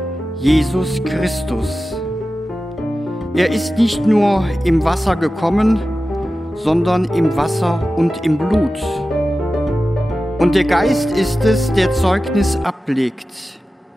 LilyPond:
<<
  \new Staff \with { instrumentName = "Upright piano" } { \time 4/4 \key f \lydian \tempo 4 = 209 <c' c''>8 <a a'>4 <f f'>4 <a a'>4 <ees ees'>8 | <ees ees'>4 <g g'>8 <ees ees'>4 <a a'>4 <a a'>8~ | <a a'>8 <f f'>4 <d d'>4 <f f'>4 <ees ees'>8 | <ees ees'>4 <aes aes'>8 <d d'>4 <f f'>4 <b b'>8~ |
<b b'>8 <g g'>4 <e e'>4 <g g'>4 <e e'>8 | <e e'>4 <g g'>8 <e e'>4 <gis gis'>4 <a a'>8 | \key a \minor r8 <g g' a'>8 <e e' e''>8 <g g' a'>4 <e e' e''>8 <g g' a'>4 | <e e' e''>4 <g g' bes'>8 <dis dis' dis''>4 <g g' ais'>4 <d d' d''>8~ |
<d d' d''>8 <f f' a'>8 <d d' d''>8 <f f' a'>4 <d d' d''>8 <f f' a'>4 | <d d' d''>4 <f f' a'>8 <d d' d''>4 <f f' aes'>4 <c c' c''>8~ | <c c' c''>8 <e e' g'>8 <c c' c''>8 <e e' g'>4 <c c' c''>8 <e e' g'>4 | }
  \new Staff \with { instrumentName = "Upright bass" } { \clef bass \time 4/4 \key f \lydian f,4. c,4. c,4~ | c,4. f,4 b,,8 bes,,4~ | bes,,4. bes,4. f,4~ | f,4. bes,,4. c,4~ |
c,4. g,4. c,4~ | c,4. e,4 b,,8 a,,4~ | \key a \minor a,,4. a,4. e,4~ | e,4. dis,4 dis,8 d,4~ |
d,4. a,,4. b,,4~ | b,,4. bes,,4 bes,,8 a,,4~ | a,,4. e,4. d,4 | }
>>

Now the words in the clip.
Jesus Christus. Er ist nicht nur im Wasser gekommen, sondern im Wasser und im Blut. Und der Geist ist es, der Zeugnis ablegt,